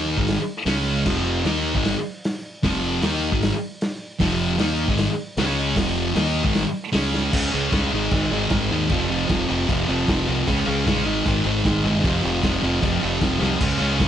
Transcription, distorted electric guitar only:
Already playing: D#3 A#3 D#4
0.17 G#2 D#3 G#3
0.66 C#3 G#3 C#4
1.05 F2 C3 F3
1.45 D#3 A#3 D#4
1.74 G#2 D#3 G#3
2.63 F2 C3 F3
3.03 D#3 A#3 D#4
3.31 G#2 D#3 G#3
4.20 F2 C3 F3
4.58 D#3 A#3 D#4
4.88 G#2 D#3 G#3
5.38 C#3 G#3 C#4
5.76 F2 C3 F3
6.15 D#3 A#3 D#4
6.43 G#2 D#3 G#3
6.92 C#3 G#3 C#4
7.32 C#3 G#3 C#4
7.52 C#3 G#3 C#4
7.71 C#3 G#3 C#4
7.92 G#2 D#3 G#3
8.12 G#2 D#3 G#3
8.32 G#2 D#3 G#3
8.50 G#2 D#3 G#3
8.71 G#2 D#3 G#3
8.90 F2 C3 F3
9.09 F2 C3 F3
9.28 F2 C3 F3
9.47 F2 C3 F3
9.68 F2 C3 F3
9.88 F2 C3 F3
10.07 F2 C3 F3
10.27 F2 C3 F3
10.48 C#3 G#3 C#4
10.66 C#3 G#3 C#4
10.85 C#3 G#3 C#4
11.05 G#2 D#3 G#3
11.26 G#2 D#3 G#3
11.45 G#2 D#3 G#3
11.65 G#2 D#3 G#3
11.84 G#2 D#3 G#3
12.02 F2 C3 F3
12.23 F2 C3 F3
12.43 F2 C3 F3
12.62 F2 C3 F3
12.81 F2 C3 F3
13.01 F2 C3 F3
13.21 F2 C3 F3
13.40 F2 C3 F3
13.60 C#3 G#3 C#4
13.78 C#3 G#3 C#4
13.97 C#3 G#3 C#4

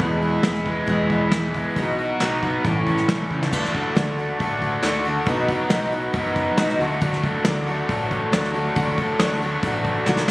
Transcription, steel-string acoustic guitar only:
0.00 E2 B2 E3 G#3 B3 E4
0.43 E3 G#3 B3 E4
0.66 E3 G#3 B3 E4
0.87 E2 B2 E3 G#3 B3 E4
1.32 E3 G#3 B3 E4
1.54 E3 G#3 B3 E4
1.76 B2 F#3 B3 D#4 F#4
2.20 F#3 B3 D#4 F#4
2.43 B3 D#4 F#4
2.65 A2 E3 G3 C#4 E4
3.08 E3 G3 C#4 E4
3.30 G3 C#4 E4
3.52 D3 A3 D4 F#4
3.74 A3 D4 F#4
3.96 D3 A3 D4 F#4
4.18 A3 D4 F#4
4.39 D3 A3 D4 F#4
4.83 D3 A3 D4 F#4
5.05 A3 D4 F#4
5.28 B2 F#3 B3 D#4 F#4
5.49 B3 D#4 F#4
5.70 B2 F#3 B3 D#4 F#4
5.92 B3 D#4 F#4
6.13 F#3 B3 D#4 F#4
6.58 B2 F#3 B3 D#4 F#4
6.80 A3 D4 F#4
7.01 D3 F#3 A3 D4 F#4
7.23 A3 D4 F#4
7.45 D3 F#3 A3 D4 F#4
7.67 A3 D4 F#4
7.89 F#3 A3 D4 F#4
8.32 D3 F#3 A3 D4 F#4
8.54 A3 D4 F#4
8.75 D3 F#3 A3 D4 F#4
8.97 A3 D4 F#4
9.20 D3 F#3 A3 D4 F#4
9.42 A3 D4 F#4
9.63 F#3 A3 D4 F#4
10.07 D3 F#3 A3 D4 F#4

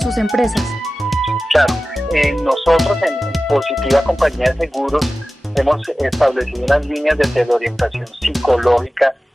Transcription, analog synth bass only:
0.01 A1
0.44 A1
0.57 A2
1.00 G#2
1.27 A2
1.55 E2
1.68 A2
1.96 B1
2.11 A#1
2.24 A1
2.66 A1
2.79 A2
3.22 G#2
3.35 A2
3.50 A2
3.77 B1
4.05 C#2
4.18 B1
4.33 A#1
4.46 A1
4.89 A1
5.01 A2
5.44 G#2
5.57 A2
5.72 A2
6.00 E2
6.13 A2
6.41 B1
6.55 C2
6.68 B1
7.11 B1
7.24 B2
7.66 A2
7.94 B2
8.22 C#2
8.49 D#2
8.63 E2
8.77 F2

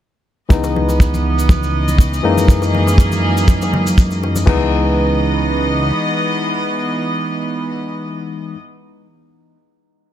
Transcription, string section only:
0.50 E3 B3 D#5
2.24 A#3 G#4
4.47 E3 B3 D#5

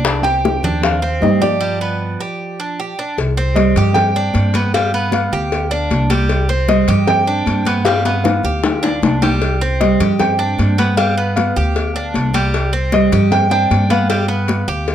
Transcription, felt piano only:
0.23 G5
0.83 F5
1.22 D#5
1.42 D5
3.56 D#5
3.94 G5
4.74 F5
5.14 F5
6.69 D#5
7.07 G5
7.85 F5
8.24 F5
9.81 D#5
10.20 G5
10.97 F5
11.36 F5
12.94 D#5
13.32 G5
13.51 G5
13.91 F5

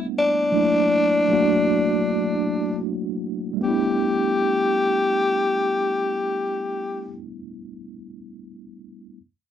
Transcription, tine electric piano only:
Already playing: G3 A3 A#3 B3 D4 F#5
0.52 F#3 A3 A#3 D4 E4
1.29 F#3 A3 A#3 D4
1.33 F#4
3.53 G3 A3
3.61 B3 D4
3.68 E4

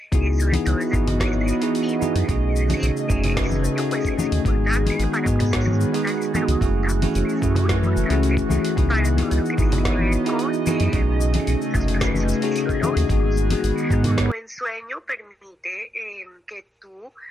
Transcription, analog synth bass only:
0.12 C#2
0.67 C#2
0.93 G#1
2.15 F#2
2.29 B1
2.83 B1
3.10 F#1
4.32 D#2
4.45 G#1
4.99 G#1
5.26 G#2
6.48 C#2
6.61 F#1
7.15 F#1
7.42 F#2
7.97 F#1
8.10 C#2
8.50 C#2
8.77 C#2
9.32 C#2
9.58 G#1
10.81 F#2
10.93 B1
11.48 B1
11.74 F#1
12.97 D#2
13.09 G#1
13.64 G#1
13.90 G#2

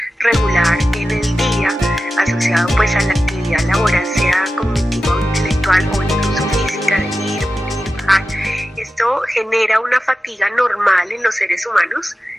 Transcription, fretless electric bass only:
0.34 A#1
0.80 A#1
1.22 A#1
1.81 A#1
2.27 A#2
2.70 A#1
3.16 A#1
3.58 A#1
4.17 A#1
4.62 A#2
5.05 G#1
5.51 G#1
5.93 G#1
6.52 G#1
6.98 G#2
7.40 G#1
7.86 G#1
8.29 G#1
8.87 D#2
9.33 G#1

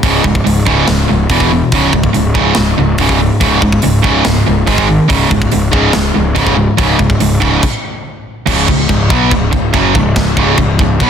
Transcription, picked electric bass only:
0.04 C#1
0.25 C#1
0.47 C#1
0.67 C#1
0.89 C#1
1.11 C#1
1.30 E1
1.73 C#1
1.93 C#1
2.17 C#1
2.36 C#1
2.58 C#1
2.79 C#1
2.99 C#1
3.41 C#1
3.63 C#1
3.86 C#1
4.05 C#1
4.27 C#1
4.48 C#1
4.68 G#1
5.11 C#1
5.31 C#1
5.55 C#1
5.74 C#1
5.96 C#1
6.17 C#1
6.37 C#1
6.79 C#1
6.99 C#1
7.22 C#1
7.42 C#1
8.48 C#1
8.69 C#1
8.89 C#1
9.11 B1
9.32 C#1
9.54 C#1
9.74 F#1
9.96 C#1
10.17 C#1
10.37 C#1
10.58 C#1
10.80 C#1
11.00 B1

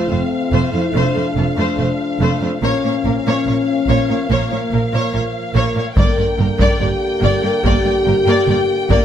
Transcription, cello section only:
0.11 F2
0.52 F2
0.73 F2
0.94 F2
1.16 F2
1.36 F2
1.57 F2
1.78 F2
2.21 F2
2.42 F2
2.62 A#2
2.83 A#2
3.05 A#2
3.26 A#2
3.47 A#2
3.88 A#2
4.09 A#2
4.30 A#2
4.51 A#2
4.72 A#2
4.93 A#2
5.13 A#2
5.55 A#2
5.76 A#2
5.96 G2
6.17 G2
6.38 G2
6.59 G2
6.79 G2
7.21 G2
7.43 G2
7.63 G2
7.84 G2
8.05 G2
8.26 G2
8.47 G2
8.89 G2

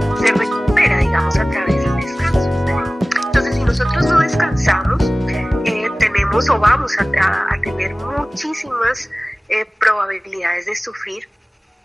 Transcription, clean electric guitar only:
0.01 D#4 F#4 B4 D#5
0.34 muted clean electric guitar stroke
0.51 D#4 F#4 B4 D#5
0.67 muted clean electric guitar stroke
0.85 muted clean electric guitar stroke
1.00 muted clean electric guitar stroke
1.18 A#3 D#4 G4 C#5
1.33 muted clean electric guitar stroke
1.51 muted clean electric guitar stroke
1.67 muted clean electric guitar stroke
1.84 B3 F4 G#4 C#5
2.00 muted clean electric guitar stroke
2.18 muted clean electric guitar stroke
2.67 B3 E4 G#4 C#5
3.00 muted clean electric guitar stroke
3.18 B3 E4 G#4 D#5
3.33 muted clean electric guitar stroke
3.52 muted clean electric guitar stroke
3.67 muted clean electric guitar stroke
3.85 D#4 G#4 B4 D#5
4.00 muted clean electric guitar stroke
4.18 muted clean electric guitar stroke
4.33 D#4 G#4 B4 D#5
4.51 muted clean electric guitar stroke
4.66 D#4 G#4 B4 D#5
4.84 muted clean electric guitar stroke
5.33 B3 F#4 A#4 D#5
5.66 muted clean electric guitar stroke
5.84 B3 F#4 A#4 D#5
6.17 muted clean electric guitar stroke
6.33 muted clean electric guitar stroke
6.50 A#3 D#4 G4 C#5
6.84 muted clean electric guitar stroke
6.99 muted clean electric guitar stroke
7.17 B3 F4 G#4 C#5
7.33 muted clean electric guitar stroke
7.51 muted clean electric guitar stroke
7.99 B3 E4 G#4 C#5
8.33 muted clean electric guitar stroke
8.51 B3 E4 G#4 D#5
8.66 muted clean electric guitar stroke
8.84 muted clean electric guitar stroke
8.99 muted clean electric guitar stroke
9.18 D#4 G#4 B4 D#5
9.51 muted clean electric guitar stroke
9.66 muted clean electric guitar stroke
9.84 muted clean electric guitar stroke
9.99 D#4 G#4 B4 D#5

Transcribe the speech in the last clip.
se recupera, digamos, a través del descanso. Entonces, si nosotros no descansamos, eh, tenemos o vamos a, tener muchísimas eh, probabilidades de sufrir